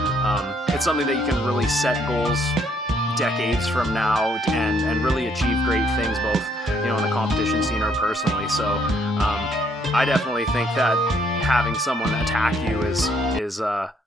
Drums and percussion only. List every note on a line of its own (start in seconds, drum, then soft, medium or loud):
0.06 closed hi-hat medium
0.37 closed hi-hat medium
0.68 snare loud
0.68 closed hi-hat loud
1.00 closed hi-hat medium
1.31 kick loud
1.31 closed hi-hat medium
1.62 kick medium
1.62 closed hi-hat medium
1.94 closed hi-hat medium
2.25 closed hi-hat medium
2.57 snare loud
2.57 closed hi-hat medium
2.89 kick loud
2.89 closed hi-hat medium
3.21 closed hi-hat medium
3.53 kick loud
3.53 closed hi-hat medium
3.84 closed hi-hat medium
4.16 closed hi-hat medium
4.47 snare loud
4.47 closed hi-hat loud
4.79 closed hi-hat medium
5.10 kick loud
5.10 closed hi-hat medium
5.40 kick loud
5.40 closed hi-hat medium
5.71 closed hi-hat medium
6.03 closed hi-hat medium
6.34 snare loud
6.34 closed hi-hat loud
6.66 kick loud
6.66 closed hi-hat medium
6.98 closed hi-hat medium
7.30 kick medium
7.30 closed hi-hat medium
7.62 closed hi-hat medium
7.94 closed hi-hat medium
8.27 snare loud
8.27 closed hi-hat loud
8.57 closed hi-hat medium
8.89 kick loud
8.89 closed hi-hat medium
9.20 kick loud
9.20 closed hi-hat medium
9.52 closed hi-hat medium
9.84 closed hi-hat medium
10.15 snare loud
10.15 closed hi-hat medium
10.47 kick loud
10.47 closed hi-hat medium
10.79 closed hi-hat medium
11.10 kick medium
11.10 closed hi-hat medium
11.42 closed hi-hat medium
11.74 closed hi-hat medium
12.05 snare medium
12.21 kick medium
12.52 snare medium
12.67 floor tom medium
12.82 floor tom medium
12.98 kick loud
12.98 crash medium
13.31 closed hi-hat medium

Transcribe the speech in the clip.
um, it's something that you can really set goals decades from now and and really achieve great things both you know on the competition scene or personally. So um, i definitely think that having someone attack you is is uh